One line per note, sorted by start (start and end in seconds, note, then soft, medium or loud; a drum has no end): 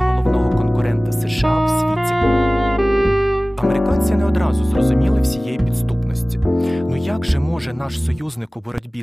0.00 0.49 B1 medium
0.00 0.27 F#4 medium
0.25 0.49 F#3 medium
0.25 0.49 B3 soft
0.25 0.49 D#4 soft
0.25 0.49 F4 medium
0.25 0.49 B4 medium
0.51 1.33 A1 medium
1.38 2.19 A#1 medium
1.44 1.93 D#4 medium
1.96 2.75 F4 medium
2.21 3.02 G#1 medium
2.21 2.72 G#3 medium
2.21 2.72 C4 soft
2.21 2.72 C#4 soft
2.21 2.72 F4 soft
2.21 2.72 A#4 medium
2.79 3.58 G4 medium
3.05 3.87 G1 medium
3.63 3.87 G3 medium
3.63 3.87 B3 medium
3.63 3.87 D4 medium
3.63 3.87 F4 medium
3.63 3.87 C#5 medium
3.90 4.72 D2 medium
4.75 5.27 C2 medium
4.75 5.25 A#3 medium
4.75 5.26 C4 soft
4.75 5.25 D#4 medium
4.75 5.25 F#4 soft
4.75 5.25 C5 medium
5.32 muted upright bass stroke soft
5.59 6.41 A#1 medium
6.42 7.25 F2 medium
6.42 6.95 A3 soft
6.42 6.95 C4 soft
6.42 6.95 D#4 soft
6.42 6.95 F4 soft
6.42 6.95 A4 medium
7.28 8.10 D#2 medium